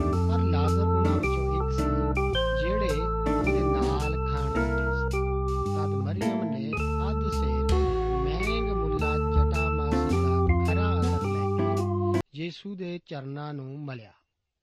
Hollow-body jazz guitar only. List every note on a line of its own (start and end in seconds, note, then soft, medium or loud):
0.00 0.10 A3 medium
0.00 0.10 D4 medium
1.04 1.21 D#3 medium
1.04 1.21 A3 medium
1.04 1.21 D4 medium
1.78 2.11 D#3 medium
1.78 2.12 A3 medium
1.78 2.12 D4 medium
3.26 3.96 D#3 medium
3.26 3.96 A3 medium
3.26 3.96 D4 medium
4.55 4.88 A#3 medium
4.55 4.89 E4 soft
4.55 4.89 A4 medium
6.21 6.55 A#3 medium
6.21 6.55 E4 medium
6.21 6.55 A4 medium
9.92 10.08 D3 medium
9.92 10.08 A3 medium
9.92 10.09 C4 medium
9.92 10.09 F4 medium
11.58 11.75 F3 soft
11.58 11.75 B3 soft
11.58 11.76 E4 medium
12.14 12.21 F3 medium
12.14 12.21 B3 medium
12.14 12.21 E4 medium